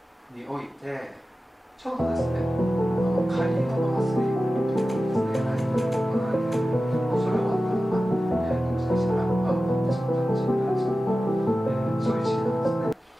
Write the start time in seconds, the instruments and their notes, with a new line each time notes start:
1.99 felt piano E2, accordion B2 E3 F#4, grand piano E5
2.19 felt piano B2, grand piano C5
2.39 felt piano E3
2.58 felt piano F#3, grand piano B4
2.78 grand piano A4
2.98 felt piano F#3, grand piano B4
3.18 felt piano E3, grand piano C5
3.37 felt piano B2, grand piano B4
3.57 felt piano C3, accordion E3 C4 G4, grand piano C5
3.77 felt piano E3, grand piano B4
3.96 felt piano G3, grand piano A4
4.16 felt piano C4, grand piano G4
4.36 grand piano F#4
4.56 felt piano C4, grand piano G4
4.75 felt piano G3, grand piano A4
4.95 felt piano E3, grand piano G4
5.15 felt piano A2, accordion C3 A3 E4, grand piano A4
5.34 felt piano C3, grand piano C5
5.54 felt piano E3
5.74 felt piano A3, grand piano B4
5.94 grand piano A4
6.14 felt piano A3, grand piano B4
6.33 felt piano E3, grand piano C5
6.53 felt piano C3, grand piano A4
6.73 felt piano B2, accordion D#3 F#4, grand piano B4
6.92 felt piano D#3, grand piano B4
7.12 felt piano F#3, grand piano A4
7.32 felt piano A3, grand piano G4
7.52 grand piano F#4
7.71 felt piano A3, grand piano G4
7.91 felt piano F#3, grand piano A4
8.11 felt piano D#3, grand piano F#4
8.31 felt piano E2, accordion E3, grand piano E5
8.50 felt piano B2, grand piano C5
8.70 felt piano E3
8.90 felt piano F#3, grand piano B4
9.10 grand piano A4
9.29 felt piano F#3, grand piano B4
9.49 felt piano E3, grand piano C5
9.69 felt piano B2, grand piano B4
9.89 felt piano C3, accordion C4 G4, grand piano C5
10.08 felt piano E3, grand piano B4
10.28 felt piano G3, grand piano A4
10.48 felt piano C4, grand piano G4
10.68 grand piano F#4
10.87 felt piano C4, grand piano G4
11.07 felt piano G3, grand piano A4
11.27 felt piano E3, grand piano G4
11.46 felt piano A2, accordion A3 A4, grand piano A4
11.66 felt piano C3, grand piano C5
11.86 felt piano E3
12.06 felt piano A3, grand piano B4
12.25 grand piano A4
12.45 felt piano A3, grand piano B4
12.65 felt piano E3, grand piano C5
12.85 felt piano C3, grand piano A4